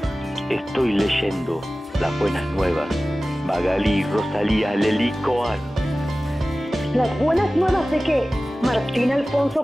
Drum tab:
CC |------|x-----|------|------|
RD |------|-xxxxx|xxxxxx|xxxxxx|
HH |xxxxxx|------|------|------|
SD |---o--|---o--|---o--|---o--|
BD |o-----|o-o---|o-o---|o-o---|

CC |------|
RD |xxxxxx|
HH |------|
SD |---o--|
BD |o-o---|